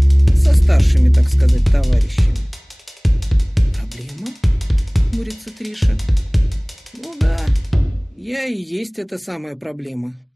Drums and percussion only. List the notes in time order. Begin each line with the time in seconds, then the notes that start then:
0.02 closed hi-hat
0.10 closed hi-hat
0.19 closed hi-hat
0.28 kick, closed hi-hat
0.45 closed hi-hat
0.54 kick
0.62 closed hi-hat
0.80 kick, closed hi-hat
0.97 closed hi-hat
1.14 closed hi-hat
1.23 closed hi-hat
1.31 closed hi-hat
1.40 closed hi-hat
1.49 closed hi-hat
1.58 closed hi-hat
1.66 kick, closed hi-hat
1.84 closed hi-hat
1.93 kick
2.01 closed hi-hat
2.10 closed hi-hat
2.18 kick, closed hi-hat
2.36 closed hi-hat
2.53 closed hi-hat
2.70 closed hi-hat
2.79 closed hi-hat
2.88 closed hi-hat
2.97 closed hi-hat
3.05 kick, closed hi-hat
3.22 closed hi-hat
3.31 kick
3.40 closed hi-hat
3.57 kick, closed hi-hat
3.74 closed hi-hat
3.92 closed hi-hat
4.01 closed hi-hat
4.09 closed hi-hat
4.18 closed hi-hat
4.26 closed hi-hat
4.36 closed hi-hat
4.44 kick, closed hi-hat
4.61 closed hi-hat
4.70 kick
4.78 closed hi-hat
4.87 closed hi-hat
4.96 kick, closed hi-hat
5.13 closed hi-hat
5.30 closed hi-hat
5.48 closed hi-hat
5.57 closed hi-hat
5.65 closed hi-hat
5.74 closed hi-hat
5.82 kick, closed hi-hat
5.99 closed hi-hat
6.09 kick
6.17 closed hi-hat
6.34 kick, closed hi-hat
6.52 closed hi-hat
6.69 closed hi-hat
6.78 closed hi-hat
6.86 closed hi-hat
6.95 closed hi-hat
7.03 closed hi-hat
7.13 closed hi-hat
7.21 kick, closed hi-hat
7.38 closed hi-hat
7.47 kick
7.56 closed hi-hat
7.65 closed hi-hat
7.73 kick, floor tom